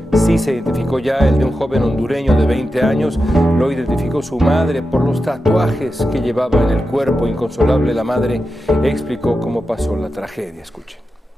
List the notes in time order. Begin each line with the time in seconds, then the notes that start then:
0.12 A1 A2 E3 A3 C#4 A4
0.66 E1 E2 E3 A3 C#4 A4
1.20 D2 D3 A3 C#4 F#4
1.74 A1 A2 D3 A3 C#4 F#4
2.28 D2 D3 A3 C#4 F#4
2.81 A1 A2 D3 A3 C#4 F#4
3.14 C#2
3.20 D2
3.28 D#2
3.34 E2 E3 B3 D4 G#4
3.87 B1 B2 E3 B3 D4 G#4
4.40 E2 E3 B3 D4 G#4
4.93 B1 B2 E3 B3 D4 G#4
5.45 A1 A2 F#3 A3 D4 A4
5.99 A1 A2 F#3 A3 D4 A4
6.52 A1 A2 E3 B3 C#4 A4
7.06 E1 E2 E3 B3 C#4 A4
7.60 D2 D3 F#3 A3 D4 A4
8.15 A1 A2 F#3 A3 D4 A4
8.68 D2 D3 F#3 A3 D4 A4
9.23 A1 A2 E3 A3 C#4 G4
9.78 D2 A3 D4 F#4